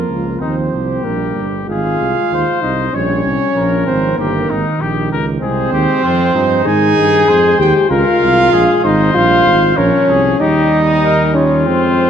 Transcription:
Already playing: trombone F3, french horn A#3, cornet F4, trumpet A#4
0.09 tuba C#2
0.39 tuba D#2, french horn C4, cornet D#4, trumpet C5
0.72 tuba C2, cornet G4
1.02 tuba A#1, trombone G3, french horn A#3, trumpet A#4
1.36 tuba G1
1.67 tuba G#1, trombone G#3, french horn F4, cornet G#4, trumpet F5
2.01 tuba C2
2.31 tuba D#2, cornet C5
2.61 tuba C2, french horn D#4, trumpet D#5
2.93 tuba A#1, trombone G3, french horn C#4, trumpet C#5, cornet C#5
3.25 tuba C2
3.54 tuba A#1, trombone F3, cornet A#4
3.86 tuba G#1, french horn C4, trumpet C5
4.17 tuba G1, trombone D#3, french horn A#3, cornet G4, trumpet A#4
4.50 tuba G#1, cornet D#4
4.80 tuba A#1, cornet G4
5.11 tuba C#2, cornet A#4
5.41 tuba C2, trombone G#3, french horn C4, cornet G#4, trumpet C5
5.72 tuba D#2, cornet G4
6.02 tuba F2, trombone F3, cornet F4
6.34 tuba G2, cornet D#4
6.64 tuba G#2, trombone D#3, french horn G#4, trumpet G#5
6.98 tuba G2
7.27 tuba F2, trombone G#3, cornet C5
7.59 tuba D#2, french horn G4, trumpet G5
7.89 tuba C#2, trombone G#3, french horn F4, cornet A#4, trumpet F5
8.21 tuba C2
8.52 tuba A#1, cornet G#4
8.84 tuba G#1, french horn D#4, cornet C5, trumpet D#5
9.14 tuba A#1, trombone G3, french horn F4, trumpet F5
9.46 tuba G#1
9.77 tuba A#1, trombone F3, french horn C#4, cornet A#4, trumpet C#5
10.08 tuba C2, cornet G#4
10.39 tuba D#2, trombone G3, french horn D#4, cornet G4, trumpet D#5
11.04 cornet A#4
11.34 french horn C#4, cornet F4, trumpet C#5
11.65 tuba F2, trombone G#3, french horn C4, trumpet C5

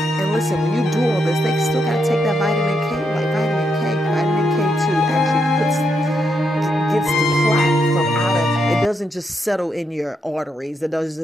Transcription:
Already playing: cello D#3, viola D#4, violin A#4 A#5
0.33 viola F4, violin G#5
0.86 viola G4, violin G5
1.90 viola A#4, violin D5 F5
2.44 viola G#4
2.94 cello D#3, viola G4, violin C5 D#5
3.52 violin A#4
4.06 viola F4, violin G#4 G#5
4.59 viola D#4
5.08 viola C4, violin C5
5.58 viola D4
6.07 viola D#4, violin C5
6.57 violin G#4
7.06 cello D3, viola F4, violin A#4 C6
7.58 violin A#5
8.07 cello A#2, viola D4, violin D5
8.58 violin F5

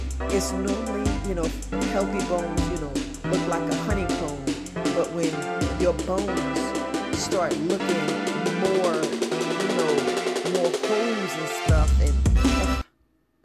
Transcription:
Already playing: 808-style bass C2, riser
0.11 closed hi-hat
0.20 analog polysynth C4 G4 B4 D5 E5
0.30 snare, closed hi-hat
0.49 analog polysynth C4 G4 B4 D5 E5, closed hi-hat
0.68 snare, closed hi-hat
0.86 analog polysynth C4 G4 B4 D5 G5, closed hi-hat
1.05 808-style bass G1, analog polysynth G3 D4 A4 B4 F5, snare, closed hi-hat
1.24 closed hi-hat
1.43 snare, closed hi-hat
1.62 closed hi-hat
1.72 analog polysynth G3 D4 A4 B4 F5
1.81 snare, closed hi-hat
2.00 analog polysynth G3 D4 A4 B4 F5, closed hi-hat
2.19 snare, closed hi-hat
2.38 analog polysynth G3 D4 A4 B4 G5, closed hi-hat
2.57 808-style bass E1, analog polysynth E3 D4 G4 B4 E5, snare, closed hi-hat
2.76 closed hi-hat
2.95 snare, closed hi-hat
3.14 closed hi-hat
3.24 analog polysynth E3 D4 G4 B4 E5
3.33 snare, closed hi-hat
3.52 analog polysynth E3 D4 G4 B4 E5, closed hi-hat
3.71 snare, closed hi-hat
3.90 808-style bass F1, analog polysynth F3 F4 G4 A4 F5, closed hi-hat
4.09 analog polysynth F3 F4 G4 A4 E5, snare, closed hi-hat
4.28 closed hi-hat
4.47 snare, closed hi-hat
4.66 closed hi-hat
4.76 analog polysynth F3 F4 G4 A4 E5
4.85 snare, closed hi-hat
5.04 closed hi-hat
5.23 snare, closed hi-hat
5.33 analog polysynth F3 F4 G4 A4 F5
5.42 closed hi-hat
5.61 808-style bass C2, analog polysynth C4 G4 B4 D5 E5, snare, closed hi-hat
5.80 snare, closed hi-hat
5.99 snare, closed hi-hat
6.18 snare, closed hi-hat
6.28 analog polysynth C4 G4 B4 D5 E5
6.37 snare, closed hi-hat
6.56 analog polysynth C4 G4 B4 D5 E5, snare, closed hi-hat
6.75 snare, closed hi-hat
6.94 analog polysynth C4 G4 B4 D5 G5, snare, closed hi-hat
7.13 808-style bass G1, analog polysynth G3 D4 A4 B4 F5, snare, closed hi-hat
7.32 snare, closed hi-hat
7.51 snare, closed hi-hat
7.70 snare, closed hi-hat
7.80 analog polysynth G3 D4 A4 B4 F5
7.89 snare, closed hi-hat
8.08 analog polysynth G3 D4 A4 B4 F5, snare, closed hi-hat
8.27 snare, closed hi-hat
8.46 analog polysynth G3 D4 A4 B4 G5, snare, closed hi-hat
8.65 808-style bass E1, analog polysynth E3 D4 G4 B4 E5, snare, closed hi-hat
8.74 snare
8.84 snare, closed hi-hat
8.94 snare
9.03 snare, closed hi-hat
9.12 snare
9.22 snare, closed hi-hat
9.32 analog polysynth E3 D4 G4 B4 E5, snare
9.41 snare, closed hi-hat
9.50 snare
9.60 analog polysynth E3 D4 G4 B4 E5, snare, closed hi-hat
9.69 snare
9.79 snare, closed hi-hat
9.88 snare
9.98 808-style bass F1, analog polysynth F3 F4 G4 A4 F5, snare, closed hi-hat
10.07 snare
10.17 analog polysynth F3 F4 G4 A4 E5, snare, closed hi-hat
10.27 snare
10.36 snare, closed hi-hat
10.45 snare
10.55 snare, closed hi-hat
10.64 snare
10.74 snare, closed hi-hat
10.83 analog polysynth F3 F4 G4 A4 E5, snare
11.12 analog polysynth F3 F4 G4 A4 E5
11.50 analog polysynth F3 F4 G4 A4 F5
11.69 808-style bass C2, analog polysynth C4 G4 B4 D5 E5, digital synth lead E6, kick, closed hi-hat, crash, impact
11.88 closed hi-hat
12.07 closed hi-hat
12.26 kick, closed hi-hat
12.35 analog polysynth C4 G4 B4 D5 E5, digital synth lead E6
12.45 snare, closed hi-hat
12.64 analog polysynth C4 G4 B4 D5 E5, digital synth lead E6, closed hi-hat

